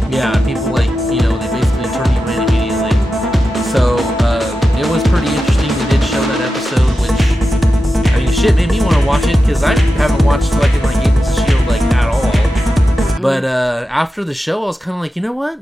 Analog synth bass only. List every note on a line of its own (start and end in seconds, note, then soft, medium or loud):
0.02 0.09 A1 medium
0.13 0.20 A1 loud
0.23 0.31 A1 medium
0.45 0.52 A1 medium
0.55 0.63 A1 loud
0.66 0.73 A1 medium
0.87 0.95 A#1 medium
0.98 1.06 A1 medium
1.09 1.16 A1 medium
1.30 1.38 A1 medium
1.41 1.48 A1 loud
1.52 1.59 A1 medium
1.73 1.81 A1 medium
1.84 1.91 A1 loud
1.95 2.02 A1 medium
2.16 2.23 A1 medium
2.27 2.34 A1 loud
2.37 2.45 A1 medium
2.59 2.66 A#1 medium
2.70 2.77 A1 loud
2.80 2.88 A1 medium
3.02 3.09 A1 medium
3.12 3.20 A1 loud
3.23 3.31 A1 medium
3.45 3.52 A1 medium
3.55 3.63 A1 loud
3.66 3.73 A1 medium
3.87 3.95 A1 medium
3.98 4.06 A1 loud
4.09 4.16 A1 medium
4.30 4.38 A#1 medium
4.41 4.48 A1 loud
4.52 4.59 A1 medium
4.73 4.81 A1 medium
4.84 4.91 A1 loud
4.95 5.02 A1 medium
5.16 5.23 A1 medium
5.27 5.34 A1 loud
5.37 5.45 A1 medium
5.59 5.66 A1 medium
5.70 5.77 A1 loud
5.80 5.88 A1 loud
6.02 6.09 A#1 medium
6.12 6.20 A1 loud
6.23 6.31 A1 medium
6.88 6.95 A1 medium
6.98 7.06 A1 loud
7.09 7.16 A1 medium
7.30 7.38 A1 medium
7.41 7.48 A1 loud
7.52 7.59 A1 medium
7.73 7.81 A#1 medium
7.84 7.91 G1 loud
7.95 8.02 A1 medium
8.16 8.23 A1 medium
8.27 8.34 A1 loud
8.37 8.45 A1 medium
8.59 8.66 A1 medium
8.70 8.77 A1 loud
8.80 8.88 A1 medium
9.02 9.09 A1 medium
9.12 9.20 A1 medium
9.23 9.31 A1 medium
9.45 9.52 A#1 medium
9.55 9.63 G1 loud
9.66 9.73 A1 medium
9.87 9.95 A1 medium
9.98 10.06 A1 loud
10.09 10.16 A1 medium
10.30 10.38 A1 medium
10.41 10.48 A1 loud
10.52 10.59 A1 medium
10.73 10.81 A1 medium
10.84 10.91 A1 loud
10.95 11.02 A1 loud
11.16 11.23 A#1 medium
11.27 11.34 G1 loud
11.37 11.45 A1 medium
11.59 11.66 A1 medium
11.70 11.77 A1 loud
11.80 11.88 A1 medium
12.02 12.09 A1 medium
12.12 12.20 A1 loud
12.23 12.31 A1 medium
12.45 12.52 A1 medium
12.55 12.63 A1 loud
12.66 12.73 A1 loud
12.87 12.95 A#1 medium
12.98 13.06 G1 medium
13.09 13.16 A1 medium